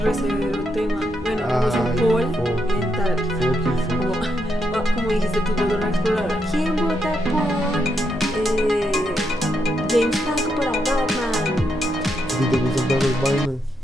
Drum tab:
HH |----------------|----------------|----------------|----------------|
CL |----------------|----------------|----------------|----------------|
SD |----------------|----------------|----------------|----------------|
BD |----------------|----------------|----------------|----------------|

HH |--o---o---o---o-|--o---o---o---o-|--o---o---o---o-|
CL |-x--x--x--x--x--|x--x--x--x--x--x|--x--x--x--x--x-|
SD |----o-------o---|----o-------o---|----o-------o---|
BD |----------------|----------------|o---o---o---o---|